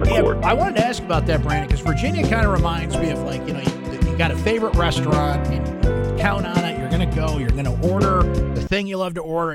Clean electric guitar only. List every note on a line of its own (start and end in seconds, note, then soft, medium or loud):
0.07 0.39 D5 medium
0.42 1.16 F5 medium
1.16 1.51 E5 medium
1.51 1.61 G5 loud
1.86 2.94 F5 loud
2.95 4.35 E5 medium
5.86 6.21 B4 loud
6.20 6.56 E5 medium
6.56 8.67 F5 medium